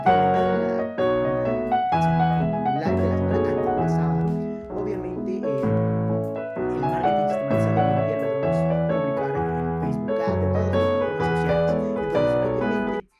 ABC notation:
X:1
M:4/4
L:1/16
Q:"Swing" 1/4=129
K:E
V:1 name="Grand piano"
[^Acf]2 [FAc]4 d2 c2 d2 e2 f2 | [Beg]2 f d e g f d e c d B [GAc]2 d f | [GBe]12 z2 [Ac]2- | [K:A] [Ac]6 [Be]4 [eg]2 [df]2 [ce]2 |
[ce]2 [df]2 [ce]2 [Ac]2 [ce]2 [Bd]2 [Ac]2 [GB]2- | [GB]6 [Ac]4 [B^d]2 [Ac]2 [GB]2 | [GB]2 [Bd]2 [Ac]2 [GB]2 [Bd]2 [Ac]2 [GB]2 [GB]2 |]
V:2 name="Grand piano" clef=bass
[F,,,F,,]4 [F,^A,E]4 [B,,,B,,]4 [=A,B,F]4 | [E,,E,]4 [G,B,E]4 [F,,,F,,F,^A,C]4 [B,,,B,,=A,B,D]4 | [E,,E,]4 [G,B,E]4 [B,,,B,,]4 [G,B,E]4 | [K:A] [A,,,A,,]4 [A,CE]4 [B,,,B,,]4 [G,DE]4 |
[A,,,A,,]4 [A,CE]4 [E,,E,]4 [A,CE]4 | [E,,E,]4 [G,B,E]4 [F,,,F,,]4 [A,B,^D]4 | [E,,E,]4 [G,B,E]4 [B,,,B,,]4 [G,B,E]4 |]